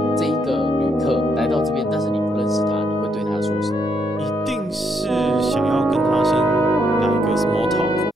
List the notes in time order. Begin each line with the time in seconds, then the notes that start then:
Already playing: G#2 D#3 G#4 D#5
0.01 B3
0.45 D#2 D#3 C#4 G4 D#5
0.91 D#3 B3 G4 D#5
1.38 A#3
1.83 G#2 D#3 G#3 B4 D#5
2.30 D#3 B4 D#5
3.22 G#2 B4
3.69 D#3 B4 C#5
4.18 D#5
4.64 G#1 F#4 D#5
5.08 B3
5.52 C#4
5.94 D#4 F#4 B4
6.79 A#3
7.20 G#3 E4 B4
7.62 F#3
8.05 G#3